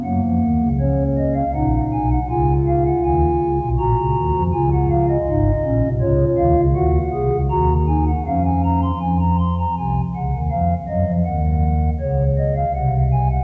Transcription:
<<
  \new Staff \with { instrumentName = "Pipe organ" } { \time 3/4 \key fis \major \tempo 4 = 80 << { fis''4 cis''8 dis''16 eis''16 fis''8 gis''16 fis''16 | gis''8 eis''16 fis''16 gis''4 ais''4 | gis''16 fis''16 eis''16 dis''4~ dis''16 cis''8 eis''8 | fis''4 ais''8 gis''16 fis''16 eis''16 gis''16 ais''16 bis''16 |
aes''16 ais''16 c'''16 ais''16 aes''8 fis''8 eis''8 dis''8 | fis''4 cis''8 dis''16 eis''16 fis''8 gis''16 fis''16 | } \\ { ais4 cis'4 dis'4 | eis'2 fis'4 | eis'4 dis'8 cis'8 eis'4 | fis'8 gis'8 fis'8 dis'8 cis'4 |
r2. | r2. | } >> }
  \new Staff \with { instrumentName = "Pipe organ" } { \clef bass \time 3/4 \key fis \major <fis, fis>16 <eis, eis>16 <dis, dis>16 <cis, cis>4~ <cis, cis>16 <ais,, ais,>8 <b,, b,>8 | <cis, cis>4 <dis, dis>8 <cis, cis>16 <b,, b,>16 <ais,, ais,>16 <cis, cis>16 <dis, dis>16 <eis, eis>16 | <cis, cis>4 <gis,, gis,>8 <ais,, ais,>16 <bis,, bis,>16 <cis, cis>8 <dis, dis>16 <cis, cis>16 | <dis, dis>8 <bis,, bis,>16 <cis, cis>16 <dis, dis>4 <eis, eis>4 |
<f, f>4 <c, c>8 <cis, cis>16 <ees, ees>16 <eis, eis>8 <fis, fis>16 <eis, eis>16 | <dis, dis>4 <cis, cis>4 <bis,, bis,>4 | }
>>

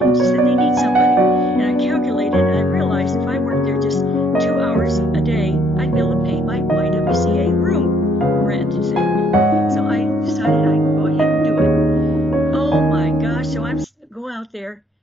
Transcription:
<<
  \new Staff \with { instrumentName = "Grand piano" } { \time 6/8 \key b \lydian \tempo 4. = 52 << { d''16 cis''16 d''16 fis''16 gis''16 fis''16 d''4. | cis''4. cis''4 dis''8 | \key ees \minor des''4. des''4 ees''8 | f''4. f''4 aes''8 |
ges''4. f''4 ees''8 | des''4 des''8 aes''4 r8 | } \\ { fis'4. fis'4. | ais'4. r4. | <ges' bes'>4. <ges' bes'>4. | <aes' ces''>4. <aes' ces''>4. |
<des'' ees''>4. <aes' des''>4. | aes'4. <des'' ees''>4. | } >> }
  \new Staff \with { instrumentName = "Grand piano" } { \time 6/8 \key b \lydian b,16 fis16 b16 d'16 b16 d'16 fis16 d'16 b16 d'16 b16 d'16 | fis,16 cis16 fis16 cis'16 ais16 cis'16 cis16 gis'16 fis16 cis'16 ais16 cis'16 | \key ees \minor ees,16 ges16 ees16 ges16 ees16 ges16 bes,16 ges16 ees16 ges16 ees16 ges16 | f,16 aes16 f16 aes16 f16 aes16 des16 aes16 f16 aes16 f16 aes16 |
aes,16 ees'16 des'16 ees'16 des'16 ees'16 ees16 ees'16 des'16 ees'16 des'16 ees'16 | ees,16 ees'16 des'16 ees'16 des'16 ees'16 ees16 ees'16 des'16 ees'16 des'16 ees'16 | }
>>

